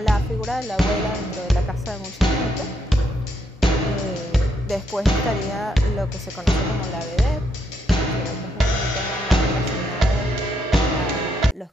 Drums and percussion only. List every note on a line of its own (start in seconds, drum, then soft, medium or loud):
0.08 kick loud
0.08 closed hi-hat medium
0.43 closed hi-hat medium
0.62 closed hi-hat medium
0.79 kick medium
0.79 snare loud
0.79 closed hi-hat medium
1.15 closed hi-hat medium
1.33 closed hi-hat soft
1.50 kick medium
1.50 closed hi-hat medium
1.86 closed hi-hat medium
2.04 closed hi-hat medium
2.21 kick medium
2.21 snare medium
2.21 closed hi-hat medium
2.57 closed hi-hat medium
2.91 kick loud
2.91 closed hi-hat medium
3.27 closed hi-hat medium
3.62 kick loud
3.62 snare loud
3.62 closed hi-hat medium
3.98 closed hi-hat medium
4.16 closed hi-hat soft
4.34 kick medium
4.34 closed hi-hat medium
4.69 closed hi-hat soft
4.88 closed hi-hat medium
5.06 kick medium
5.06 snare medium
5.06 closed hi-hat soft
5.41 closed hi-hat medium
5.76 kick loud
5.76 closed hi-hat medium
6.12 closed hi-hat medium
6.30 closed hi-hat medium
6.47 kick loud
6.47 snare loud
6.47 closed hi-hat medium
6.83 closed hi-hat medium
7.01 closed hi-hat medium
7.19 kick loud
7.19 closed hi-hat medium
7.54 closed hi-hat medium
7.72 closed hi-hat medium
7.89 kick medium
7.89 snare medium
7.89 closed hi-hat medium
8.25 closed hi-hat medium
8.60 kick loud
8.60 crash loud
8.60 cowbell loud
8.96 ride medium
9.30 kick loud
9.30 snare loud
9.30 ride medium
9.30 cowbell medium
9.67 ride medium
10.01 kick loud
10.01 ride loud
10.01 cowbell loud
10.38 ride medium
10.72 kick loud
10.72 snare loud
10.72 ride medium
10.72 cowbell medium
11.09 ride medium
11.43 kick loud
11.43 ride loud
11.43 cowbell medium